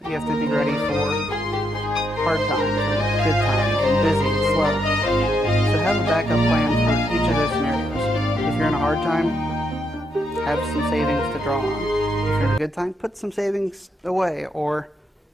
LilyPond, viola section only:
\new Staff \with { instrumentName = "Viola section" } { \time 3/4 \key ees \major \tempo 4 = 144 << { bes'2. | aes'4 c''2~ | c''2. | g'4 aes'8 bes'8 bes'4 |
f'8 aes'8 f'8 aes'8 f'8 aes'8 | f'8 d'8 f'8 d'8 f'8 d'8 | ees'4 f'8 ees'8 d'4 | ees'4 g8 bes8 c'8 d'8 |
g'8 bes'8 c''8 d''8 c''8 bes'8 | aes'8 g'8 aes'4 bes'8 c''8 | } \\ { ees'4 ees'2 | f'4 ees'2 | d'4 f'2 | ees'4 ees'4 d'4 |
c'8 ees'8 c'8 ees'8 c'8 ees'8 | aes8 bes8 aes8 bes8 aes8 bes8 | bes4 c'4 bes4 | bes4 r2 |
r2. | r2. | } >> }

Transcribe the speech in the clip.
You have to be ready for hard times and good times and busy and slow. So have a backup plan for each of those scenarios. If you're in a hard time, have some savings to draw on. If you're in a good time, put some savings away or